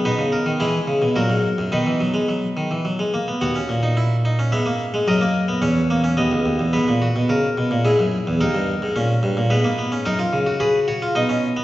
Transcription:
<<
  \new Staff \with { instrumentName = "Harpsichord" } { \time 3/4 \key b \major \tempo 4 = 108 << { b'8 ais'8 gis'4 ais'4 | b'2~ b'8 r8 | fis''2 e''4 | dis''4 cis''4 dis''4 |
\key dis \phrygian b'4 ais'4 gis'4 | ais'2 b'4 | r4 b'8 cis''8 dis''4 | } \\ { dis'4 e'4 fis'4 | dis'2~ dis'8 r8 | fis'2. | ais'2. |
r2. | r2. | ais'4 fis'2 | } >> }
  \new Staff \with { instrumentName = "Harpsichord" } { \clef bass \time 3/4 \key b \major << { b4 gis4 fis4 | dis16 e16 fis16 gis16 fis8 dis16 e16 fis16 gis16 ais16 b16 | b16 cis'8 dis'16 e'8 dis'16 cis'16 b16 ais8 gis16 | fis16 ais8 b16 cis'8 ais16 cis'16 b4 |
\key dis \phrygian b8 fis'4. e'4 | dis'4 cis'4 b16 ais16 b16 cis'16 | dis'16 eis'8 fis'16 gis'8 fis'16 eis'16 dis'16 cis'8 b16 | } \\ { b,16 cis8 dis16 e8 cis16 b,16 ais,16 gis,8 fis,16 | b,2~ b,8 r8 | dis,8 ais,4. gis,4 | fis,4 e,4 dis,16 cis,16 dis,16 e,16 |
gis,16 ais,8 b,16 cis8 b,16 ais,16 gis,16 fis,8 e,16 | dis,16 g,8 gis,16 ais,8 g,16 ais,16 gis,4 | fis,8 cis4. b,4 | } >> }
>>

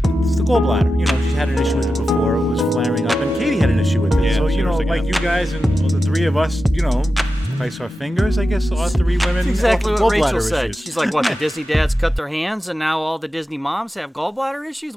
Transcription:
<<
  \new Staff \with { instrumentName = "Tine electric piano" } { \time 4/4 \key gis \minor \tempo 4 = 59 <gis e'>8 <b gis'>4 <cis' ais'>8 gis'8 <dis' b'>8 <e' cis''>4 | <cis' ais'>2.~ <cis' ais'>8 r8 | r1 | }
  \new Staff \with { instrumentName = "Tine electric piano" } { \time 4/4 \key gis \minor <e b dis'>4. r8 <e b dis'>8 r4 <e gis ais dis'>8 | r4. <e gis ais dis'>8 r2 | <ais b fis'>8 r2. r8 | }
  \new Staff \with { instrumentName = "808-style bass" } { \clef bass \time 4/4 \key gis \minor cis,8. cis,4.~ cis,16 gis,8 cis,8 fis,8 | fis,,4. fis,8. ais,,16 fis,,8. cis16 r8 | gis,,8. gis,,4.~ gis,,16 r4 e,,8 | }
  \new DrumStaff \with { instrumentName = "Drums" } \drummode { \time 4/4 <hh bd>8. bd16 <hc hh>8 hh32 hh32 hh32 hh32 hh8 hh32 hh32 hh32 hh32 <hc hh>8 bd8 | <hh bd>4 <hc hh>8 <hh bd>32 hh32 hh32 hh32 hh8 <hh bd>32 hh32 hh32 hh32 <hc hh>4 | <hh bd>8. bd16 <hc hh>8 hh32 hh32 hh32 hh32 hh8 hh32 hh32 hh32 hh32 <hc hh>8 bd8 | }
>>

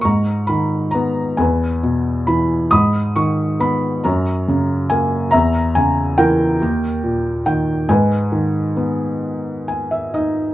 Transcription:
<<
  \new Staff \with { instrumentName = "Felt piano" } { \time 6/8 \key gis \minor \tempo 4. = 46 << { cis'''8 b''8 ais''8 gis''8 r8 b''8 | dis'''8 cis'''8 b''8 ais''8 r8 gis''8 | ais''8 gis''8 g''4. g''8 | gis''2 gis''16 e''16 dis''8 | } \\ { ais''4. b'4. | b''4. cis''4. | e''4 ais'4. r8 | b'2 r4 | } >> }
  \new Staff \with { instrumentName = "Felt piano" } { \clef bass \time 6/8 \key gis \minor gis,8 dis8 b8 e,8 b,8 e8 | gis,8 dis8 b8 fis,8 cis8 ais8 | e,8 cis8 e8 dis,8 ais,8 dis8 | gis,8 dis8 b4. dis'8 | }
>>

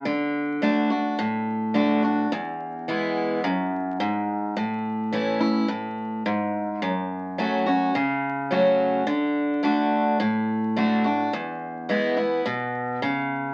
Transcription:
\new Staff \with { instrumentName = "Steel-string acoustic guitar" } { \time 4/4 \key d \lydian \tempo 4 = 106 << { r4 <d a d' fis'>8 <d' fis'>8 r4 <d a d' fis'>8 <d' fis'>8 | r4 <e gis b e'>4 r2 | r4 <e a cis' e'>8 <cis' e'>8 r2 | r4 <fis a cis' fis'>8 <cis' fis'>8 r4 <fis a cis' fis'>4 |
r4 <d a d' fis'>4 r4 <d a d' fis'>8 <d' fis'>8 | r4 <e gis b e'>8 <b e'>8 r2 | } \\ { d2 a,2 | e,2 fis,4 gis,4 | a,2 a,4 gis,4 | fis,2 cis2 |
d2 a,2 | e,2 b,4 cis4 | } >> }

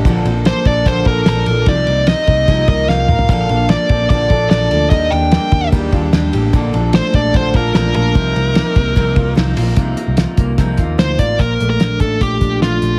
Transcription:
<<
  \new Staff \with { instrumentName = "Lead electric guitar" } { \time 4/4 \key bes \major \tempo 4 = 148 r4 c''8 d''8 c''8 bes'8 bes'4 | d''4 ees''4. ees''8 f''4 | f''4 d''4 d''4 d''4 | ees''8 g''4. r2 |
r4 c''8 d''8 c''8 bes'8 bes'8 bes'8~ | bes'2. r4 | r2. c''8 d''8 | bes'8. bes'8. a'8 g'4 f'4 | }
  \new Staff \with { instrumentName = "Clean electric guitar" } { \time 4/4 \key bes \major bes,8 c'16 d'16 bes8 d'8 f8 a'8 c'16 d'16 a'8 | c8 ees'8 c'8 ees'8 f8 bes'8 ees'8 bes'8 | bes,8 d'8 bes8 c'16 d'16 f8 a'8 d'8 a'8 | ees8 d'8 bes8 d'8 g8 f'16 g'16 d'8 g'8 |
bes,8 d'8 a8 d'8 f8 f'8 c'16 d'16 f'8 | c8 c'8 bes8 c'8 ees8 f'8 c'8 f'8 | <c f'>8 c'8 f'8 bes8 c'8 f'8 c'8 f'8 | bes,8 a8 d'8 a8 f8 d'8 a8 f8 | }
  \new Staff \with { instrumentName = "Steel-string acoustic guitar" } { \time 4/4 \key bes \major <bes, d f bes d' a'>8 <f bes d' a'>8 <f bes d' a'>8 <f bes d' a'>8 <bes, d f bes d' a'>8 <f bes d' a'>8 <f bes d' a'>8 <f bes d' a'>8 | <c f bes ees' bes'>8 <bes ees' bes'>8 <f bes ees' bes'>8 <bes ees' bes'>8 <c f bes ees' bes'>8 <bes ees' bes'>8 <f bes ees' bes'>8 <bes ees' bes'>8 | <bes, d f bes d' a'>8 <f bes d' a'>8 <f bes a'>8 <f bes d' a'>8 <bes, d f bes d' a'>8 <f bes d' a'>8 <f bes d' a'>8 <f bes d' a'>8 | <ees g bes d' g'>8 <bes d' g'>8 <g bes d' g'>8 <bes d' g'>8 <ees g bes d' g'>8 <bes d' g'>8 <g bes d' g'>8 <bes d' g'>8 |
<bes, d f bes d' a'>8 <f bes d' a'>8 <f bes d' a'>8 <f bes d' a'>8 <bes, d f bes d' a'>8 <f bes d' a'>8 <f bes d' a'>8 <f bes d' a'>8 | <c f bes ees' bes'>8 <bes ees' bes'>8 <f bes ees' bes'>8 <bes ees' bes'>8 <c f bes ees' bes'>8 <bes ees' bes'>8 <f bes ees' bes'>8 <bes ees' bes'>8 | <c f bes ees' bes'>8 <bes ees' bes'>8 <f bes ees' bes'>8 <bes ees' bes'>8 <c f bes ees' bes'>8 <bes ees' bes'>8 <f bes ees' bes'>8 <bes ees' bes'>8 | r1 | }
  \new Staff \with { instrumentName = "Picked electric bass" } { \clef bass \time 4/4 \key bes \major bes,,8 bes,,8. r16 bes,,8 bes,,8 bes,,8 bes,,8 bes,,8 | c,8 c,8. r16 c,8 c,8 c,8 c,8 a,,8 | bes,,8 bes,,8. r16 bes,,8 bes,,8 bes,,8 bes,,8 d,8 | ees,8 ees,8. r16 ees,8 ees,8 ees,8 ees,8 a,,8 |
bes,,8 bes,,8. r16 bes,,8 bes,,8 bes,,8 bes,,8 bes,,8 | c,8 c,8. r16 c,8 c,8 c,8 c,8 bes,,8 | c,8 r16 c,8 r16 c,8 c,8 ees,8 d,8 a,,8 | bes,,8 bes,,8 bes,,8 a,,8 bes,,8 bes,,8 bes,,8 bes,,8 | }
  \new DrumStaff \with { instrumentName = "Drums" } \drummode { \time 4/4 <bd cymr>8 cymr8 <cymr sn>8 <bd cymr>8 <bd cymr>8 <bd cymr>8 <cymr sn>8 cymr8 | <bd cymr>8 cymr8 <cymr sn>8 <bd cymr>8 <bd cymr>8 <bd cymr>8 sn8 toml16 tomfh16 | <hhp bd cymr>8 cymr8 <cymr sn>8 <bd cymr>8 <bd cymr>8 <bd cymr>8 <cymr sn>8 cymr8 | <bd cymr>8 cymr8 <cymr sn>8 <bd cymr>8 <bd cymr>8 <bd cymr>8 <cymr sn>8 cymr8 |
<bd cymr>8 cymr8 <cymr sn>8 <bd cymr>8 <bd cymr>8 <bd cymr>8 <cymr sn>8 cymr8 | <bd cymr>8 cymr8 <cymr sn>8 <bd cymr>8 <bd cymr>8 <bd cymr>8 <cymr sn>8 <hho cymr>8 | <hh bd>8 hh8 <hh sn>8 <hh bd>8 <hh bd>8 <hh bd>8 <hh sn>8 <hh bd>8 | <hh bd>8 hh8 <hh sn>8 <hh bd>8 <hh bd>8 <hh bd>8 <hh sn>8 hh8 | }
>>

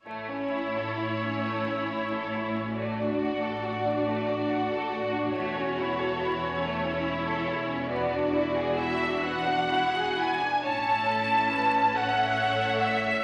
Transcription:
<<
  \new Staff \with { instrumentName = "Violin section" } { \time 6/8 \key a \major \tempo 4. = 46 cis''2. | d''2. | cis''2. | d''4 e''8 fis''4 gis''8 |
a''4. fis''4 e''8 | }
  \new Staff \with { instrumentName = "Viola section" } { \time 6/8 \key a \major << { r2. | r2. | r2. | r2. |
e'4. a'4. | } \\ { e'2. | fis'2.~ | fis'4. e'4. | fis'2. |
cis'2. | } >> }
  \new Staff \with { instrumentName = "Violin section" } { \time 6/8 \key a \major << { a16 cis'16 e'16 a'16 e'16 cis'16 a16 cis'16 e'16 a'16 e'16 cis'16 | a16 d'16 fis'16 a'16 fis'16 d'16 a16 d'16 fis'16 a'16 fis'16 d'16 | a16 cis'16 e'16 a'16 e'16 cis'16 a16 cis'16 e'16 a'16 e'16 cis'16 | b16 d'16 e'16 gis'16 e'16 d'16 b16 d'16 e'16 gis'16 e'16 d'16 |
cis''4. e''4. | } \\ { r2. | r2. | r2. | r2. |
cis''8 a'8 b'8 cis''4. | } >> }
  \new Staff \with { instrumentName = "Cello section" } { \clef bass \time 6/8 \key a \major a,2.~ | a,2. | e,2.~ | e,2. |
a,2. | }
  \new Staff \with { instrumentName = "Double bass section" } { \clef bass \time 6/8 \key a \major a,,2.~ | a,,2. | e,,2.~ | e,,2. |
a,,2. | }
>>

